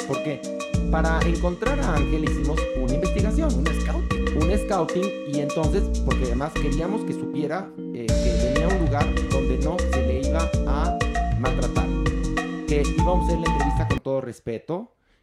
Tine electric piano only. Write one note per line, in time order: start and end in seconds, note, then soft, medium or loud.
0.00 0.34 G3 medium
0.00 0.34 C4 medium
0.00 0.35 D#4 medium
0.00 0.35 A#4 loud
0.43 0.59 G3 medium
0.43 0.59 C4 medium
0.43 0.59 D#4 medium
0.43 0.59 A#4 medium
0.74 1.17 F3 medium
0.74 1.17 A#3 medium
0.74 1.18 D4 medium
0.74 1.18 A4 medium
1.21 1.34 F3 medium
1.21 1.34 A#3 medium
1.21 1.34 D4 medium
1.21 1.34 A4 medium
1.65 1.94 F3 medium
1.65 1.94 C4 medium
1.65 1.94 D#4 medium
1.65 1.94 A#4 medium
1.96 2.40 F3 medium
1.96 2.40 C4 medium
1.96 2.40 D#4 medium
1.96 2.40 A#4 loud
2.44 2.57 F3 medium
2.44 2.57 C4 medium
2.44 2.57 D#4 medium
2.44 2.57 A#4 medium
2.88 3.04 F3 medium
2.88 3.04 C4 medium
2.88 3.04 D#4 medium
2.88 3.04 A#4 medium
3.19 3.62 F3 medium
3.19 3.62 A#3 medium
3.19 3.62 D4 medium
3.19 3.62 A4 medium
3.66 3.79 F3 medium
3.66 3.79 A#3 medium
3.66 3.79 D4 medium
3.66 3.79 A4 medium
4.11 5.24 G3 medium
4.11 5.24 C4 medium
4.11 5.25 D#4 medium
4.11 5.25 A#4 loud
5.33 5.49 G3 medium
5.33 5.49 C4 medium
5.33 5.49 D#4 medium
5.33 5.49 A#4 medium
5.64 6.07 F3 medium
5.64 6.07 A#3 medium
5.64 6.07 D4 medium
5.64 6.07 A4 medium
6.11 6.24 F3 medium
6.11 6.24 A#3 medium
6.11 6.24 D4 medium
6.11 6.24 A4 medium
6.55 6.84 F3 medium
6.55 6.84 C4 medium
6.55 6.84 D#4 medium
6.55 6.84 A#4 loud
6.86 7.29 F3 medium
6.86 7.29 C4 medium
6.86 7.30 D#4 medium
6.86 7.30 A#4 loud
7.33 7.46 F3 medium
7.33 7.46 C4 medium
7.33 7.47 D#4 medium
7.33 7.47 A#4 medium
7.78 7.94 F3 medium
7.78 7.94 C4 medium
7.78 7.94 D#4 medium
7.78 7.94 A#4 medium
8.08 8.52 F3 medium
8.08 8.52 A#3 medium
8.08 8.52 D4 medium
8.08 8.52 A4 medium
8.56 8.69 F3 medium
8.56 8.69 A#3 medium
8.56 8.69 D4 medium
8.56 8.69 A4 medium
9.00 10.14 G3 medium
9.00 10.14 C4 medium
9.00 10.14 D#4 medium
9.00 10.14 A#4 loud
10.23 10.39 G3 medium
10.23 10.39 C4 medium
10.23 10.39 D#4 medium
10.23 10.39 A#4 medium
10.53 10.97 F3 medium
10.53 10.97 A#3 medium
10.53 10.97 D4 medium
10.53 10.97 A4 loud
11.00 11.14 F3 medium
11.00 11.14 A#3 medium
11.00 11.14 D4 medium
11.00 11.14 A4 medium
11.45 11.74 F3 medium
11.45 11.74 C4 medium
11.45 11.74 D#4 medium
11.45 11.74 A#4 loud
11.76 12.19 F3 medium
11.76 12.19 C4 medium
11.76 12.19 D#4 medium
11.76 12.20 A#4 loud
12.23 12.64 F3 medium
12.23 12.64 C4 medium
12.23 12.65 D#4 medium
12.23 12.65 A#4 medium
12.68 12.96 F3 medium
12.68 12.96 C4 medium
12.68 12.96 D#4 medium
12.68 12.96 A#4 medium
12.98 13.42 F3 medium
12.98 13.42 A#3 medium
12.98 13.42 D4 medium
12.98 13.42 A4 medium
13.45 13.59 F3 medium
13.45 13.59 A#3 medium
13.45 13.59 D4 medium
13.45 13.59 A4 medium
13.90 13.98 G3 medium
13.90 13.98 C4 medium
13.90 13.98 D#4 medium
13.90 13.98 A#4 loud